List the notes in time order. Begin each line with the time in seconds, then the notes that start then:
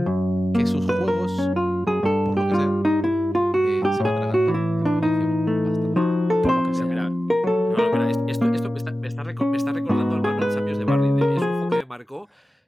0.06 F#2
0.55 A#3
0.89 B4
1.08 A#4
1.38 C#4
1.56 F4
1.87 F#2 G#4
2.03 G2 A4
2.37 G4
2.51 G3 F4
2.85 D#4
3.04 E4
3.35 F4
3.54 F#4
3.82 G2 G4
4.00 A2
4.05 G#4
4.34 F#4
4.48 E3
4.54 E4
4.85 D4
5.03 D#4
5.47 A3
5.96 F3 D#4 F#4
6.30 A4
6.45 C4 C5
7.30 A#4
7.44 F#3 A4
7.77 A3 A#4
7.92 A#2 C#4
8.41 A#3
9.41 C#4
9.89 G#2 B3 D#4 F#4
10.24 G#4
10.39 G#3 B4
10.88 C#3
11.21 A#4
11.37 F3
11.42 G#4
11.72 A#4